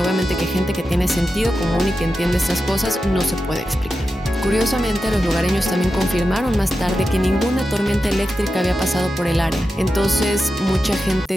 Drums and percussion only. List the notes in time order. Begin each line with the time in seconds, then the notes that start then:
0.04 closed hi-hat, ride
0.14 snare
0.22 kick, closed hi-hat, ride
0.39 snare, closed hi-hat, ride
0.57 snare, closed hi-hat, ride
0.75 closed hi-hat, ride
0.84 snare
0.92 kick, snare, closed hi-hat, ride
1.01 ride
1.10 snare, closed hi-hat, ride
1.19 kick, snare
1.27 snare, open hi-hat, ride
1.45 kick, closed hi-hat, ride
1.54 snare
1.62 closed hi-hat, ride
1.79 snare, closed hi-hat, ride
1.97 closed hi-hat, ride
2.14 closed hi-hat, ride
2.24 snare
2.32 kick, closed hi-hat, ride
2.42 snare
2.50 snare, closed hi-hat, ride
2.60 snare
2.67 snare, open hi-hat, ride
2.77 snare
2.85 closed hi-hat, ride
2.95 snare
3.03 kick, closed hi-hat, ride
3.19 snare, closed hi-hat, ride
3.37 snare, closed hi-hat, ride
3.55 closed hi-hat, ride
3.65 snare
3.73 kick, snare, closed hi-hat, ride
3.83 ride
3.90 snare, closed hi-hat, ride
4.00 kick, snare
4.08 snare, open hi-hat, ride
4.25 kick, closed hi-hat, ride
4.35 snare
4.43 closed hi-hat, ride
4.61 snare, closed hi-hat, ride
4.78 closed hi-hat, ride
4.95 closed hi-hat, ride
5.05 snare
5.12 kick, snare, closed hi-hat, ride
5.23 snare
5.30 snare, closed hi-hat, ride
5.41 snare
5.49 snare, open hi-hat, ride
5.57 snare, ride
5.66 snare, closed hi-hat, ride
5.75 snare, ride
5.83 kick, snare, closed hi-hat, ride
5.93 snare, ride
6.00 snare, closed hi-hat, ride
6.11 snare
6.18 closed hi-hat, ride
6.36 closed hi-hat, ride
6.46 snare
6.53 kick, snare, closed hi-hat, ride
6.71 snare, closed hi-hat, high tom, ride
6.81 snare, high tom
6.88 snare, open hi-hat, ride
6.93 snare, ride
6.98 snare, mid tom, ride
7.02 snare, ride
7.06 kick, closed hi-hat, ride
7.16 snare
7.24 kick, closed hi-hat, ride
7.41 snare, closed hi-hat, ride
7.59 closed hi-hat, ride
7.76 closed hi-hat, ride
7.86 snare
7.94 kick, closed hi-hat, ride
8.03 snare
8.11 snare, closed hi-hat, ride
8.21 snare
8.29 snare, open hi-hat, ride
8.39 snare
8.46 closed hi-hat, ride
8.55 snare
8.64 kick, closed hi-hat, ride
8.82 snare, closed hi-hat, ride
8.99 snare, closed hi-hat, ride
9.17 closed hi-hat, ride
9.26 snare
9.34 kick, snare, closed hi-hat, ride
9.44 ride
9.52 snare, closed hi-hat, ride
9.61 kick, snare
9.69 snare, open hi-hat, ride
9.87 kick, closed hi-hat, ride
9.96 snare
10.04 kick, closed hi-hat, ride
10.22 snare, closed hi-hat, ride
10.39 closed hi-hat, ride
10.57 closed hi-hat, ride
10.67 snare
10.75 kick, closed hi-hat, ride
10.84 snare
10.92 snare, closed hi-hat, ride
11.02 snare
11.10 snare, open hi-hat, ride
11.19 snare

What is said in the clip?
obviamente que gente que tiene sentido común y que entiende estas cosas no se puede explicar. Curiosamente, los lugareños también confirmaron más tarde que ninguna tormenta eléctrica había pasado por el área. Entonces, mucha gente